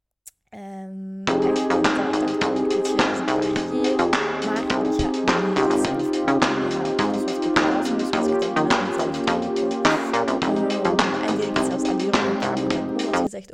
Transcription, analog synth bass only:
1.27 1.48 F1 loud
1.70 1.80 F2 medium
1.84 2.05 F1 medium
2.13 2.33 G#1 medium
2.42 2.62 C2 medium
2.99 3.19 G#1 medium
3.28 3.57 C2 medium
3.56 3.76 F1 loud
3.99 4.14 F2 medium
4.13 4.43 D#2 medium
4.42 4.62 A#1 medium
4.70 4.90 C2 loud
5.28 5.38 F2 loud
5.56 5.66 C#2 loud
5.70 5.86 G#1 medium
5.85 6.05 C#2 loud
6.28 6.38 C#3 medium
6.42 6.72 C#2 medium
6.70 6.91 D#2 medium
6.99 7.19 G#2 medium
7.56 7.86 D#2 loud
7.85 8.05 A#1 medium
8.13 8.33 D#2 loud
8.56 8.66 D#3 medium
8.70 8.91 G2 medium
8.99 9.19 D#2 medium
9.28 9.48 F2 medium
9.85 9.95 D#3 loud
10.13 10.23 A#2 medium
10.28 10.38 C2 medium
10.42 10.62 F1 loud
10.85 10.95 F2 medium
10.99 11.19 F1 medium
11.28 11.48 G#1 medium
11.56 11.76 C2 loud
12.13 12.34 G#1 loud
12.42 12.72 C2 medium
12.70 12.91 F1 loud
13.13 13.27 F2 loud

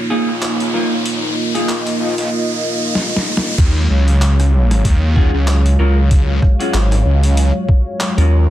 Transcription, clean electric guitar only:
0.10 0.29 A#3 medium
0.10 0.29 D#4 medium
0.10 0.29 F4 medium
0.10 0.29 G#4 loud
0.74 0.93 A#3 medium
0.74 0.93 D#4 medium
0.74 0.93 F4 medium
0.74 0.93 A#4 medium
1.55 1.70 A#3 medium
1.55 1.70 D#4 medium
1.55 1.70 F4 medium
1.55 1.70 G#4 medium
5.16 5.35 C#4 medium
5.16 5.35 F4 medium
5.16 5.35 F#4 medium
5.16 5.35 G#4 loud
5.79 5.98 C#4 medium
5.79 5.98 F4 medium
5.79 5.98 F#4 medium
5.79 5.98 A#4 medium
6.60 6.75 C#4 medium
6.60 6.75 F4 medium
6.60 6.75 F#4 medium
6.60 6.75 G#4 medium
8.18 8.50 C#4 medium
8.18 8.50 F4 medium
8.18 8.50 F#4 medium
8.18 8.50 A#4 medium

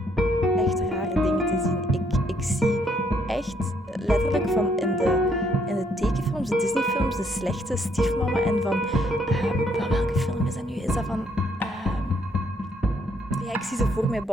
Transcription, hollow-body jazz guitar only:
0.00 0.18 B4 loud
0.18 0.44 A#4 medium
0.43 0.91 F#4 medium
0.91 1.16 F4 medium
1.16 1.39 D#4 medium
1.40 2.58 F4 medium
2.62 2.87 A#4 medium
2.87 4.10 B4 medium
4.10 4.34 A#4 medium
4.34 4.40 F#4 medium
4.40 4.47 F4 medium
4.48 4.80 F#4 medium
4.83 5.01 F4 medium
5.00 5.06 A#4 medium
5.07 5.31 F#4 medium
5.32 6.56 F4 medium
6.52 6.76 A#4 medium
6.76 7.98 B4 medium
7.99 8.27 A#4 medium
8.28 8.35 B4 medium
8.36 8.69 A#4 medium
8.72 8.95 B4 medium
8.96 9.03 A#4 medium
9.04 9.11 B4 medium
9.11 9.19 A#4 medium
9.20 9.27 B4 medium
9.28 9.34 A#4 medium
9.35 9.43 B4 medium
9.43 9.51 A#4 medium
9.51 9.58 B4 medium
9.59 9.66 A#4 medium
9.67 9.74 B4 medium
9.74 9.82 A#4 medium
9.82 9.91 B4 medium
9.91 10.37 A#4 medium

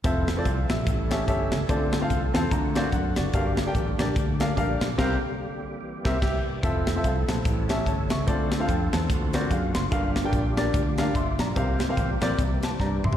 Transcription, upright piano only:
0.04 0.27 C4 medium
0.04 0.27 F4 medium
0.04 0.27 A4 medium
0.04 0.27 E5 medium
0.37 0.56 C4 medium
0.37 0.56 F4 medium
0.37 0.45 A4 medium
0.37 0.46 D5 medium
0.46 0.69 A4 soft
0.46 0.69 F5 medium
0.71 1.10 G4 soft
0.71 1.09 E5 medium
0.87 1.49 A2 medium
1.11 1.21 C#4 medium
1.11 1.22 G4 medium
1.11 1.22 A4 medium
1.11 1.22 E5 medium
1.28 1.56 C#4 medium
1.28 1.56 G4 medium
1.28 1.56 A4 medium
1.28 1.57 E5 medium
1.69 2.31 D3 medium
1.69 1.92 C4 medium
1.69 1.92 F4 medium
1.69 1.92 A4 medium
1.69 1.92 D5 medium
2.01 2.20 C4 medium
2.01 2.21 F4 medium
2.01 2.21 A4 medium
2.01 2.21 F5 medium
2.34 2.51 C4 medium
2.34 2.51 F4 medium
2.34 2.51 A4 medium
2.34 2.52 F5 medium
2.34 2.50 A5 medium
2.51 3.13 D3 medium
2.51 2.74 A#5 medium
2.75 2.86 C4 medium
2.75 2.86 F#4 medium
2.75 2.86 A#4 medium
2.75 2.87 D5 medium
2.75 2.92 F5 medium
2.93 3.16 A#4 medium
2.93 3.15 F#5 medium
3.17 3.56 F#4 medium
3.17 3.33 D5 medium
3.34 3.95 G2 medium
3.34 3.56 D4 medium
3.34 3.56 G4 medium
3.34 3.57 A#4 medium
3.34 3.57 F5 medium
3.66 3.85 D4 medium
3.66 3.85 G4 medium
3.66 3.86 A#4 medium
3.66 3.86 G5 medium
3.99 4.22 D4 medium
3.99 4.22 G4 medium
3.99 4.22 A#4 medium
3.99 4.22 D5 medium
4.40 4.51 D4 medium
4.40 4.51 G4 medium
4.40 4.51 A#4 medium
4.40 4.51 F5 medium
4.56 4.85 D4 medium
4.56 4.85 G4 medium
4.56 4.86 A#4 medium
4.56 4.86 F5 medium
4.98 5.15 C3 medium
4.98 5.15 C4 medium
4.98 5.15 G4 loud
4.98 5.15 A#4 loud
4.98 5.15 F5 medium
6.05 6.16 C4 medium
6.05 6.17 G4 medium
6.05 6.17 A#4 medium
6.05 6.17 E5 medium
6.22 6.39 G4 medium
6.22 6.38 E5 medium
6.63 6.85 C4 medium
6.63 6.86 F4 medium
6.63 6.86 A4 medium
6.63 6.86 E5 medium
6.96 7.14 C4 medium
6.96 7.15 F4 medium
6.96 7.04 A4 medium
6.96 7.05 E5 medium
7.05 7.28 A4 medium
7.05 7.28 F5 medium
7.29 7.68 C5 medium
7.29 7.68 A5 medium
7.46 8.07 A2 medium
7.69 7.85 C#4 medium
7.69 7.85 G4 medium
7.69 7.85 A4 medium
7.69 7.86 E5 medium
7.87 8.10 C#5 medium
7.87 8.10 A5 medium
8.11 8.50 E5 medium
8.11 8.50 C#6 medium
8.27 8.89 D3 medium
8.27 8.50 C4 medium
8.27 8.50 F4 medium
8.27 8.50 A4 medium
8.27 8.50 D5 medium
8.60 8.79 C4 medium
8.60 8.79 F4 medium
8.60 8.79 A4 medium
8.60 8.69 F5 medium
8.69 8.92 G5 medium
8.93 9.33 C5 medium
8.93 9.32 A5 medium
9.10 9.71 D3 medium
9.34 9.49 C4 medium
9.34 9.50 F#4 medium
9.34 9.50 A#4 medium
9.34 9.50 D5 medium
9.51 9.74 G#4 medium
9.51 9.74 F5 medium
9.75 10.14 C6 medium
9.91 10.53 G2 medium
9.91 10.14 D4 medium
9.91 10.14 G4 medium
9.91 10.14 A#4 medium
9.91 10.14 F5 medium
10.24 10.43 D4 medium
10.24 10.43 G4 medium
10.24 10.43 A#4 medium
10.24 10.44 G5 medium
10.57 10.79 D4 medium
10.57 10.80 G4 medium
10.57 10.80 A#4 medium
10.57 10.80 D5 medium
10.98 11.14 D4 medium
10.98 11.14 G4 medium
10.98 11.14 A#4 medium
10.98 11.14 F5 medium
11.15 11.38 E5 medium
11.15 11.38 C6 medium
11.40 11.79 D5 medium
11.40 11.79 A#5 medium
11.56 12.18 C3 medium
11.56 11.78 C4 medium
11.56 11.79 G4 medium
11.56 11.79 A#4 medium
11.56 11.79 F5 medium
11.89 12.08 C4 medium
11.89 12.08 G4 medium
11.89 12.08 A#4 medium
11.89 12.08 F5 medium
12.21 12.38 C4 medium
12.21 12.38 G4 medium
12.21 12.39 A#4 medium
12.21 12.39 D5 medium
12.39 13.00 C3 medium
12.63 12.79 C5 soft
12.63 12.79 A5 medium
12.80 13.03 D5 medium
12.80 13.03 A#5 medium
13.05 13.16 E5 soft
13.05 13.16 C6 medium

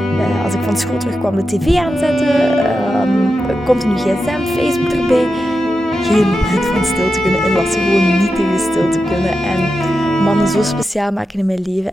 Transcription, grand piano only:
0.00 1.83 G2 soft
0.00 0.27 G3 soft
0.12 0.52 E3 soft
0.37 0.77 B3 soft
0.62 1.02 E4 soft
0.87 1.27 B3 soft
1.12 1.52 E4 soft
1.37 1.77 B3 soft
1.61 1.87 E3 soft
1.86 3.36 F2 soft
2.11 2.52 C3 soft
2.36 2.77 F3 soft
2.61 3.03 A3 soft
2.87 3.29 C4 soft
3.13 3.40 A3 soft
3.38 4.23 D2 soft
3.66 4.14 F3 soft
3.95 4.22 B3 soft
3.95 4.23 D4 soft
4.25 5.87 E2 soft
4.54 4.99 C3 soft
4.82 5.26 E3 soft
5.08 5.53 A3 soft
5.37 5.81 C4 soft
5.64 5.92 A3 soft
5.91 6.71 E2 soft
6.19 6.63 E3 soft
6.46 6.71 G#3 soft
6.46 6.71 B3 soft
6.74 9.03 C2 soft
7.01 7.43 C3 soft
7.27 7.69 E3 soft
7.54 7.95 A3 soft
7.80 8.21 C4 soft
8.06 8.47 E4 soft
8.32 8.72 C4 soft
8.57 8.97 A3 soft
8.82 9.06 E3 soft
9.06 10.83 D2 soft
9.31 9.71 B2 soft
9.55 9.96 D3 soft
9.80 10.21 B3 soft
10.06 10.47 D3 soft
10.32 10.73 B3 soft
10.57 10.83 D3 soft

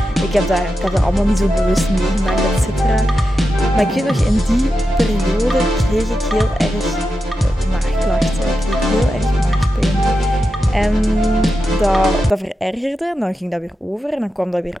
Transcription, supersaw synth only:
0.00 0.34 F3 medium
0.00 0.34 D4 medium
0.00 0.34 E4 medium
0.00 0.34 A4 medium
0.00 0.34 C5 medium
0.36 0.94 F3 medium
0.36 0.94 D4 medium
0.36 0.94 E4 medium
0.36 0.94 A4 medium
0.36 0.94 C5 medium
0.97 1.95 F#3 medium
0.97 1.95 C4 medium
0.97 1.95 D4 medium
0.97 1.95 A4 medium
0.97 1.95 C5 loud
1.97 2.35 F#3 medium
1.97 2.35 C4 medium
1.97 2.35 D4 medium
1.97 2.35 A4 medium
1.97 2.35 C5 medium
2.38 2.56 F#3 medium
2.38 2.56 C4 medium
2.38 2.56 D4 medium
2.38 2.56 A4 medium
2.38 2.56 C5 loud
2.58 3.56 G3 medium
2.58 3.56 A#3 medium
2.58 3.56 F4 medium
2.58 3.56 A4 medium
2.58 3.56 C5 medium
3.59 4.17 G3 medium
3.59 4.17 A#3 medium
3.59 4.17 F4 medium
3.59 4.17 A4 medium
3.59 4.17 C5 medium
4.19 5.17 F3 medium
4.19 5.17 D4 medium
4.19 5.17 E4 medium
4.19 5.17 A4 medium
4.19 5.17 C5 loud
5.20 5.58 F3 medium
5.20 5.58 D4 medium
5.20 5.58 E4 medium
5.20 5.58 A4 medium
5.20 5.58 C5 medium
5.60 5.78 F3 medium
5.60 5.78 D4 medium
5.60 5.78 E4 medium
5.60 5.78 A4 medium
5.60 5.78 C5 loud
5.80 6.78 F3 medium
5.80 6.78 D4 medium
5.80 6.78 E4 medium
5.80 6.78 A4 medium
5.80 6.78 C5 medium
6.81 7.39 F3 medium
6.81 7.39 D4 medium
6.81 7.39 E4 medium
6.81 7.39 A4 medium
6.81 7.39 C5 medium
7.41 8.39 F#3 medium
7.41 8.39 C4 medium
7.41 8.39 D4 medium
7.41 8.39 A4 medium
7.41 8.39 C5 loud
8.42 8.80 F#3 medium
8.42 8.80 C4 medium
8.42 8.80 D4 medium
8.42 8.80 A4 medium
8.42 8.80 C5 medium
8.82 9.00 F#3 medium
8.82 9.00 C4 medium
8.82 9.00 D4 medium
8.82 9.00 A4 medium
8.82 9.00 C5 loud
9.02 10.01 G3 medium
9.02 10.01 A#3 medium
9.02 10.01 F4 medium
9.02 10.01 A4 medium
10.03 10.61 G3 medium
10.03 10.61 A#3 medium
10.03 10.61 F4 medium
10.03 10.61 A4 medium
10.03 10.61 C5 medium
10.63 11.62 F3 medium
10.63 11.62 D4 medium
10.63 11.62 E4 medium
10.63 11.62 A4 medium
10.63 11.62 C5 loud
11.64 12.02 F3 medium
11.64 12.02 D4 medium
11.64 12.02 E4 medium
11.64 12.02 A4 medium
11.64 12.02 C5 medium
12.04 12.22 F3 medium
12.04 12.22 D4 medium
12.04 12.22 E4 medium
12.04 12.22 A4 medium
12.04 12.22 C5 loud
12.24 12.30 F3 medium
12.24 12.30 D4 medium
12.24 12.30 A4 medium

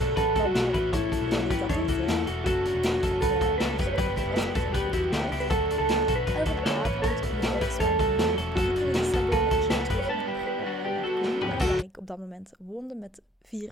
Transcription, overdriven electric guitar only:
0.00 0.34 D3 medium
0.00 0.35 F#3 medium
0.00 0.37 A3 medium
0.00 0.36 D4 medium
0.35 0.64 D3 medium
0.35 0.65 F#3 medium
0.35 0.64 A3 medium
0.35 0.62 D4 medium
0.64 0.74 F#3 soft
0.64 0.74 A3 soft
0.64 0.74 D4 soft
0.74 0.92 E3 medium
0.74 0.93 A3 medium
0.74 0.93 C#4 medium
0.74 0.93 E4 medium
0.93 1.22 A2 medium
0.93 1.22 E3 medium
0.93 1.22 A3 medium
0.93 1.22 C#4 medium
0.93 1.21 E4 medium
1.22 1.49 A3 soft
1.22 1.51 C#4 soft
1.22 1.51 E4 soft
1.50 1.87 E3 medium
1.50 1.88 A3 medium
1.50 1.89 C#4 medium
1.50 1.89 E4 medium
1.88 2.17 E3 medium
1.88 2.17 A3 medium
1.88 2.17 C#4 medium
1.88 2.15 E4 medium
2.17 2.26 A3 soft
2.17 2.27 C#4 medium
2.17 2.26 E4 medium
2.26 2.46 E3 medium
2.26 2.46 A3 medium
2.26 2.46 C#4 medium
2.26 2.47 E4 medium
2.46 2.75 F#2 medium
2.46 2.75 C#3 medium
2.46 2.75 F#3 medium
2.46 2.74 A3 medium
2.46 2.73 C#4 medium
2.74 3.02 F#3 soft
2.74 3.03 A3 soft
2.74 3.03 C#4 medium
3.02 3.38 C#3 medium
3.02 3.40 F#3 medium
3.02 3.40 A3 medium
3.02 3.41 C#4 medium
3.40 3.69 C#3 medium
3.40 3.70 F#3 medium
3.40 3.68 A3 medium
3.40 3.67 C#4 medium
3.68 3.77 F#3 soft
3.68 3.78 A3 soft
3.68 3.79 C#4 soft
3.78 3.97 C#3 medium
3.78 3.98 F#3 medium
3.78 3.98 A3 medium
3.78 3.99 C#4 medium
3.97 4.26 G2 medium
3.97 4.27 D3 medium
3.97 4.27 G3 medium
3.97 4.26 B3 medium
3.97 4.25 D4 medium
4.26 4.54 G3 soft
4.26 4.54 B3 soft
4.26 4.55 D4 soft
4.54 4.91 D3 medium
4.54 4.92 G3 medium
4.54 4.93 B3 medium
4.54 4.93 D4 medium
4.92 5.22 D3 medium
4.92 5.22 G3 medium
4.92 5.21 B3 medium
4.92 5.20 D4 medium
5.21 5.30 G3 soft
5.21 5.31 B3 soft
5.21 5.31 D4 medium
5.30 5.49 D3 medium
5.30 5.50 G3 medium
5.30 5.51 B3 medium
5.30 5.50 D4 medium
5.50 5.79 D3 medium
5.50 5.79 F#3 medium
5.50 5.79 A3 medium
5.50 5.77 D4 medium
5.78 6.07 F#3 soft
5.78 6.07 A3 soft
5.78 6.08 D4 soft
6.07 6.44 D3 soft
6.07 6.45 F#3 medium
6.07 6.47 A3 medium
6.07 6.46 D4 medium
6.45 6.75 D3 medium
6.45 6.75 F#3 medium
6.45 6.75 A3 medium
6.45 6.73 D4 medium
6.74 6.84 F#3 soft
6.74 6.84 A3 soft
6.74 6.84 D4 soft
6.84 7.02 E3 medium
6.84 7.03 A3 medium
6.84 7.03 C#4 medium
6.84 7.03 E4 medium
7.03 7.32 A2 medium
7.03 7.32 E3 medium
7.03 7.32 A3 medium
7.03 7.32 C#4 medium
7.03 7.31 E4 medium
7.32 7.60 A3 soft
7.32 7.61 C#4 soft
7.32 7.61 E4 soft
7.60 7.96 E3 medium
7.60 7.99 A3 medium
7.60 8.00 C#4 medium
7.60 8.00 E4 medium
7.97 8.27 E3 medium
7.97 8.28 A3 medium
7.97 8.27 C#4 medium
7.97 8.26 E4 medium
8.27 8.36 A3 soft
8.27 8.37 C#4 medium
8.27 8.37 E4 medium
8.37 8.55 E3 medium
8.37 8.55 A3 medium
8.37 8.56 C#4 medium
8.37 8.57 E4 medium
8.55 8.84 F#2 medium
8.55 8.84 C#3 medium
8.55 8.85 F#3 medium
8.55 8.83 A3 medium
8.55 8.82 C#4 medium
8.84 9.11 F#3 soft
8.84 9.12 A3 soft
8.84 9.13 C#4 soft
9.12 9.49 C#3 medium
9.12 9.50 F#3 medium
9.12 9.51 A3 medium
9.12 9.52 C#4 medium
9.50 9.79 C#3 medium
9.50 9.80 F#3 medium
9.50 9.80 A3 medium
9.50 9.78 C#4 medium
9.79 9.89 F#3 soft
9.79 9.90 A3 soft
9.79 9.89 C#4 soft
9.89 10.09 C#3 medium
9.89 10.09 F#3 medium
9.89 10.09 A3 medium
9.89 10.10 C#4 medium
10.09 10.37 G2 medium
10.09 10.38 D3 medium
10.09 10.38 G3 medium
10.09 10.37 B3 medium
10.09 10.35 D4 medium
10.37 10.64 G3 soft
10.37 10.65 B3 soft
10.37 10.66 D4 soft
10.64 11.02 D3 medium
10.64 11.03 G3 medium
10.64 11.04 B3 medium
10.64 11.04 D4 medium
11.03 11.32 D3 medium
11.03 11.33 G3 medium
11.03 11.31 B3 medium
11.03 11.30 D4 medium
11.32 11.41 G3 soft
11.32 11.41 B3 soft
11.32 11.42 D4 soft
11.41 11.59 D3 medium
11.41 11.61 G3 medium
11.41 11.61 B3 medium
11.41 11.61 D4 medium
11.60 11.83 D3 medium
11.60 11.83 F#3 medium
11.60 11.83 A3 medium
11.60 11.83 D4 medium

